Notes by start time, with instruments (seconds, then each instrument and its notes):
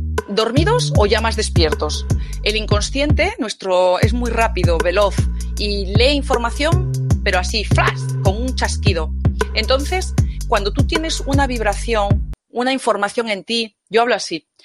Already playing: 808-style bass D#2
0.18 cross-stick, closed hi-hat
0.41 closed hi-hat
0.57 808-style bass D3, kick, closed hi-hat
0.79 closed hi-hat
0.95 808-style bass D2, kick, closed hi-hat
1.18 closed hi-hat
1.34 808-style bass C2, closed hi-hat
1.56 808-style bass D2, kick, closed hi-hat
1.72 cross-stick, closed hi-hat
1.94 808-style bass C2, closed hi-hat
2.10 808-style bass G1, kick, closed hi-hat
2.33 closed hi-hat
2.49 closed hi-hat
2.71 808-style bass G1, kick
3.10 808-style bass D2, kick
4.03 808-style bass A#1, kick, closed hi-hat
4.26 closed hi-hat
4.41 closed hi-hat
4.64 808-style bass A#1, kick, closed hi-hat
4.80 cross-stick, closed hi-hat
5.02 closed hi-hat
5.18 808-style bass A#1, kick, closed hi-hat
5.41 closed hi-hat
5.57 closed hi-hat
5.95 808-style bass A#1, kick
6.33 cross-stick, closed hi-hat
6.56 closed hi-hat
6.72 808-style bass C3, kick, closed hi-hat
6.94 closed hi-hat
7.10 808-style bass C2, kick, closed hi-hat
7.33 closed hi-hat
7.49 808-style bass A#1, closed hi-hat
7.71 808-style bass C3, kick, closed hi-hat
7.87 cross-stick, closed hi-hat
8.09 closed hi-hat
8.25 808-style bass C2, kick, closed hi-hat
8.48 closed hi-hat
8.65 808-style bass D#2, closed hi-hat
8.87 808-style bass C2, kick
9.25 808-style bass C2, kick
9.41 cross-stick, closed hi-hat
9.63 closed hi-hat
9.79 open hi-hat
10.02 closed hi-hat
10.18 808-style bass G1, kick, closed hi-hat
10.41 closed hi-hat
10.57 closed hi-hat
10.79 808-style bass G1, kick, closed hi-hat
10.95 cross-stick, closed hi-hat
11.17 closed hi-hat
11.33 808-style bass G1, kick, closed hi-hat
11.56 closed hi-hat
11.72 closed hi-hat
12.10 808-style bass G1, kick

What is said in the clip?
dormidos o ya más despiertos. El inconsciente, nuestro, es muy rápido, veloz y lee información, pero así, flash, con un chasquido. Entonces, cuando tú tienes una vibración, una información en ti, yo hablo así,